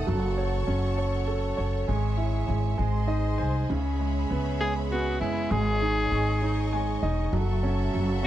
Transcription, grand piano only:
0.07 1.84 F#3 medium
0.38 0.97 C#5 medium
0.67 1.85 C#4 medium
0.98 1.56 C#5 medium
1.28 1.86 A4 medium
1.57 1.87 C#5 medium
1.88 2.46 G#3 medium
2.17 2.77 E4 medium
2.48 2.76 G#3 medium
2.78 3.66 G#3 medium
3.07 3.67 D#4 medium
3.07 3.37 D#5 medium
3.38 3.68 C5 medium
3.38 3.67 G#5 medium
3.70 5.47 C#3 medium
4.00 4.59 G#3 medium
4.30 4.90 B3 medium
4.61 5.20 G#3 medium
4.91 5.49 B3 medium
5.21 5.50 G#3 medium
5.52 6.10 G#3 medium
5.82 6.41 D#4 medium
6.12 6.72 G#3 medium
6.42 7.02 D#4 medium
6.73 7.31 G#3 medium
6.73 7.00 G#5 medium
7.03 7.32 D#4 medium
7.03 7.31 D#5 medium
7.33 7.91 F#3 medium
7.63 8.22 C#4 medium
7.93 8.26 F#3 medium
8.23 8.26 C#4 medium

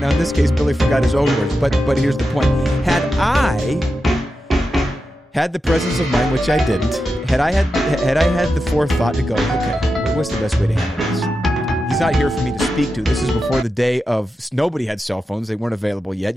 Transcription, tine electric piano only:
0.09 0.72 A3 medium
0.09 0.73 D4 medium
0.09 0.73 G4 medium
0.09 0.73 C5 medium
0.80 1.17 A3 medium
0.80 1.17 D4 medium
0.80 1.17 G4 medium
0.80 1.18 C5 medium
1.25 1.58 D4 medium
1.25 1.58 G4 medium
1.25 1.57 A4 medium
1.25 1.58 A#4 medium
1.71 2.34 A3 medium
1.71 2.34 D4 medium
1.71 2.35 G4 medium
1.71 2.35 C5 medium
2.40 2.79 A3 medium
2.40 2.79 D4 medium
2.40 2.79 G4 medium
2.40 2.79 C5 medium
2.87 3.19 A3 medium
2.87 3.20 D4 medium
2.87 3.20 G4 medium
2.87 3.20 D5 medium
3.34 3.97 A3 medium
3.34 3.97 D4 medium
3.34 3.97 G4 medium
3.34 3.98 C5 medium
4.05 4.12 C#4 medium
4.05 4.12 F4 medium
4.05 4.12 F#4 medium
4.50 4.58 C#4 medium
4.50 4.58 F4 medium
4.50 4.58 F#4 medium
4.73 4.81 C#4 medium
4.73 4.81 F4 medium
4.73 4.82 F#4 medium
5.66 6.04 F#3 medium
5.66 6.04 B3 medium
5.66 6.04 E4 medium
5.66 6.04 A4 medium
6.11 6.43 F#3 medium
6.11 6.44 B3 medium
6.11 6.44 E4 soft
6.11 6.24 A4 medium
6.16 6.26 F#5 medium
6.25 6.36 A4 medium
6.37 6.48 D5 medium
6.49 6.60 F#5 medium
6.58 7.21 B3 medium
6.58 7.21 E4 medium
6.58 7.21 F#4 medium
6.58 7.22 G4 medium
6.58 6.71 E5 medium
6.72 6.83 D#5 medium
6.82 6.94 D5 medium
6.94 7.05 C5 medium
7.05 7.20 B4 medium
7.74 8.06 F#3 medium
7.74 8.06 B3 medium
7.74 8.06 E4 medium
7.74 8.06 F#4 medium
7.74 7.97 E5 medium
7.99 8.20 D5 medium
8.20 8.83 F#3 medium
8.20 8.84 B3 medium
8.20 8.84 E4 medium
8.20 8.44 B4 medium
8.20 8.44 D5 medium
8.46 9.11 B4 medium
8.89 9.27 F#3 medium
8.89 9.28 B3 medium
8.89 9.28 E4 medium
8.89 9.28 G#4 medium
9.34 9.67 F#3 medium
9.34 9.67 B3 medium
9.34 9.68 E4 medium
9.34 9.68 B4 medium
9.50 9.72 F#5 medium
9.73 9.94 E5 medium
9.82 10.45 F#3 medium
9.82 10.45 B3 medium
9.82 10.45 E4 medium
9.82 10.45 A4 medium
9.95 10.18 E5 medium
10.19 10.84 C#5 medium
10.98 11.29 F#3 medium
10.98 11.30 B3 medium
10.98 11.30 E4 medium
10.98 11.30 G#4 medium
11.22 11.45 A5 medium
11.44 12.06 F#3 medium
11.44 12.06 B3 medium
11.44 12.07 E4 medium
11.44 12.07 F#4 medium
11.44 11.67 G#5 medium
11.69 11.91 G#5 medium
11.91 12.57 G5 medium
12.13 12.51 F#3 medium
12.13 12.51 B3 medium
12.13 12.52 E4 medium
12.13 12.52 A4 medium
12.59 12.91 F#3 medium
12.59 12.91 B3 medium
12.59 12.91 E4 medium
12.59 12.92 A4 medium
13.05 13.63 F#3 medium
13.05 13.63 B3 medium
13.05 13.63 E4 medium
13.05 13.28 A4 medium
13.17 13.29 F#4 medium
13.29 13.40 A4 medium
13.42 13.53 D5 medium
13.53 13.63 E5 medium

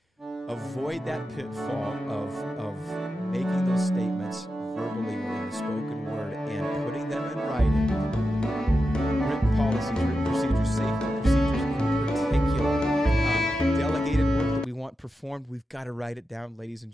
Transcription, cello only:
0.55 0.95 C#3 medium
0.93 1.29 B2 medium
1.28 1.66 A2 medium
1.67 2.43 C#3 medium
2.41 2.77 D3 medium
2.77 3.15 E3 medium
3.14 4.42 F#3 medium
4.87 5.04 A3 medium
5.02 5.54 B3 medium
5.55 5.78 A3 medium
5.77 7.36 D3 medium
7.37 7.61 B3 medium
7.60 7.91 A3 loud
7.90 8.16 G3 medium
8.14 8.45 A3 medium
8.44 8.70 B3 medium
8.68 8.98 A3 medium
8.96 9.22 C#4 medium
9.20 9.43 B3 medium
9.45 9.76 A3 loud
9.74 9.99 B3 medium
9.98 10.06 C#4 medium
10.05 10.15 B3 medium
10.14 10.51 C#4 medium
10.50 11.07 A3 medium
11.24 11.55 C#4 loud
11.54 11.79 B3 medium
11.78 12.08 C#4 loud
12.07 12.33 D4 medium
12.32 12.59 C#4 medium
12.60 13.07 D4 loud
13.06 13.62 E4 loud
13.60 14.13 C#4 loud
14.13 14.64 C#4 loud

